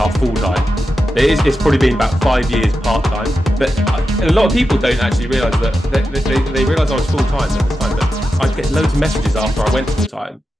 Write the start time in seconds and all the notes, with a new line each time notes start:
Already playing: impact
0.05 F2 G#3, closed hi-hat, high bongo
0.15 F#4, kick, closed hi-hat
0.26 D#3, closed hi-hat
0.36 F1 G#3, open hi-hat, high bongo
0.46 F2 F#4, closed hi-hat
0.57 D#3, kick, clap, closed hi-hat, high bongo
0.67 F1 G#3, closed hi-hat
0.77 F1 F#4, open hi-hat, high bongo
0.88 F1 D#3, closed hi-hat
0.98 G#3, kick, closed hi-hat
1.08 F#4, closed hi-hat, high bongo
1.19 F1 D#3, open hi-hat
1.29 F1 G#3, closed hi-hat, high bongo
1.39 F#4, kick, clap, closed hi-hat
1.50 D#3, closed hi-hat, high bongo
1.60 F1 G#3, open hi-hat
1.70 F2 F#4, closed hi-hat
1.81 D#3, kick, closed hi-hat, high bongo
1.91 G#3, closed hi-hat
2.01 F1 F#4, open hi-hat, high bongo
2.12 F2 D#3, closed hi-hat
2.22 G#3, kick, clap, closed hi-hat, high bongo
2.32 F1 F#4, closed hi-hat
2.43 F1 D#3, open hi-hat
2.53 F1 G#3, closed hi-hat, high bongo
2.63 F#4, kick, closed hi-hat
2.74 D#3, closed hi-hat, high bongo
2.84 F1 G#3, open hi-hat
2.94 F1 F#4, closed hi-hat, high bongo
3.05 D#3, kick, clap, closed hi-hat
3.15 G#3, closed hi-hat
3.25 F1 F#4, open hi-hat, high bongo
3.36 F2 D#3, closed hi-hat
3.46 G#3, kick, closed hi-hat, high bongo
3.57 F#4, closed hi-hat
3.67 F1 D#3, open hi-hat, high bongo
3.77 F2 G#3, closed hi-hat
3.88 F#4, kick, clap, closed hi-hat
3.98 F1 D#3, closed hi-hat, high bongo
4.08 F1 G#3, open hi-hat
4.19 F1 F#4, closed hi-hat, high bongo
4.29 D#3, kick, closed hi-hat
4.39 G#3, closed hi-hat, high bongo
4.50 F1 F#4, open hi-hat
4.60 F1 D#3, closed hi-hat
4.70 G#3, kick, clap, closed hi-hat, high bongo
4.81 F#4, closed hi-hat
4.91 F1 D#3, open hi-hat, high bongo
5.01 F2 G#3, closed hi-hat
5.12 F#4, kick, closed hi-hat, high bongo
5.22 D#3, closed hi-hat
5.32 F1 G#3, open hi-hat
5.43 F1 F3, closed hi-hat, high bongo
5.53 kick, clap, closed hi-hat
5.63 F1 D#3, closed hi-hat, high bongo
5.74 F2 F3, open hi-hat
5.84 F1, closed hi-hat, high bongo
5.94 G#3, kick, closed hi-hat, high bongo
6.05 F#4, closed hi-hat
6.15 F1 D#3, open hi-hat
6.25 F1 G#3, closed hi-hat, high bongo
6.36 F#4, kick, clap, closed hi-hat
6.46 D#3, closed hi-hat, high bongo
6.57 F1 G#3, open hi-hat
6.67 F2 F#4, closed hi-hat, high bongo
6.77 D#3, kick, closed hi-hat
6.88 G#3, closed hi-hat
6.98 F1 F#4, open hi-hat, high bongo
7.08 F2 D#3, closed hi-hat
7.19 G#3, kick, clap, closed hi-hat, high bongo
7.29 F1 F#4, closed hi-hat
7.39 F1 D#3, open hi-hat, high bongo
7.50 F1 G#3, closed hi-hat
7.60 F#4, kick, closed hi-hat
7.70 D#3, closed hi-hat, high bongo
7.81 F1 G#3, open hi-hat
7.91 F1 F#4, closed hi-hat, high bongo
8.01 D#3, kick, clap, closed hi-hat
8.12 G#3, closed hi-hat, high bongo
8.22 F1 F#4, open hi-hat
8.32 F2 D#3, closed hi-hat
8.43 G#3, kick, closed hi-hat, high bongo
8.53 F#4, closed hi-hat
8.63 F1 D#3, open hi-hat, high bongo
8.74 F2 G#3, closed hi-hat
8.84 F#4, kick, clap, closed hi-hat, high bongo
8.94 F1 D#3, closed hi-hat
9.05 F1 G#3, open hi-hat
9.15 F1 F#4, closed hi-hat, high bongo
9.25 D#3, kick, closed hi-hat
9.36 G#3, closed hi-hat, high bongo
9.46 F1 F#4, open hi-hat
9.57 F1 D#3, closed hi-hat, high bongo
9.67 G#3, kick, clap, closed hi-hat
9.77 F#4, closed hi-hat
9.88 F1 D#3, open hi-hat, high bongo
9.98 F2 G#3, closed hi-hat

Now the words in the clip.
half full time. It is, it's probably been about five years part time. But I, a lot of people don't actually realize that they, they, they realize I was full time at the time. But I'd get loads of messages after I went full time